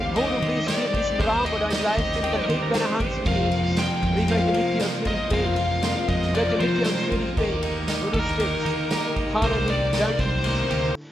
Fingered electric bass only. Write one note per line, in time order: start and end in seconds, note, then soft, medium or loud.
0.00 0.32 D#2 loud
0.42 0.63 D#3 loud
1.20 1.82 D#2 medium
1.97 2.39 D#2 loud
2.49 2.70 D#3 medium
3.26 3.88 F2 medium
4.03 4.44 F2 loud
4.54 4.75 F3 medium
5.31 5.93 F2 medium
6.08 6.50 F2 loud
6.60 6.81 F3 medium
7.37 7.99 D#2 loud
8.14 8.56 D#2 loud
8.65 8.86 D#3 loud
9.42 10.04 C2 loud
10.19 10.61 C2 loud
10.72 10.95 D2 medium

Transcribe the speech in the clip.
Wo du bist, hier in diesem Raum oder im Livestream, dann heb deine Hand zu Jesus. Und ich möchte mit dir und für dich beten. Ich möchte mit dir und für dich beten, wo du stehst. Halleluja. Danke, Jesus.